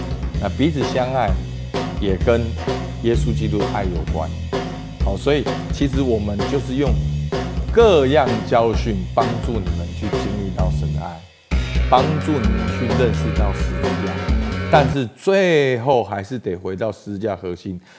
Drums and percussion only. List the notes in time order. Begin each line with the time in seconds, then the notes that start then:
0.11 kick
0.23 kick
0.34 kick, open hi-hat
0.81 snare, open hi-hat
0.94 snare
1.28 kick, open hi-hat
1.74 snare, open hi-hat
1.97 kick
2.09 kick
2.20 kick, open hi-hat
2.57 snare
2.67 snare, open hi-hat
3.14 kick, open hi-hat
3.60 snare, open hi-hat
3.84 kick
3.96 kick
4.07 kick, open hi-hat
4.53 snare, open hi-hat
4.66 snare
5.00 kick, open hi-hat
5.46 snare, open hi-hat
5.70 kick
5.82 kick
5.93 kick, open hi-hat
6.39 snare, open hi-hat
6.85 kick, open hi-hat
7.32 snare, open hi-hat
7.57 kick
7.68 kick
7.79 kick, open hi-hat
8.26 snare, open hi-hat
8.73 kick, open hi-hat
9.20 snare, open hi-hat
9.43 kick
9.55 kick
9.67 kick, open hi-hat
10.02 snare
10.13 snare, open hi-hat
10.26 snare
10.59 kick, open hi-hat
11.51 kick, crash
11.75 kick, ride
11.97 snare, ride
12.21 ride
12.44 kick, ride
12.57 snare
12.68 ride
12.90 snare, ride
13.14 ride
13.36 kick, ride
13.59 kick, ride
13.84 snare, ride
14.07 ride
14.16 snare
14.29 kick, ride
14.41 snare
14.52 ride
14.74 snare, ride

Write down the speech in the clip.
那彼此相爱也跟耶稣基督的爱有关。好，所以其实我们就是用各样教训帮助你们去经历到神的爱，帮助你们去认识到十字架。但是最后还是得回到十字架核心，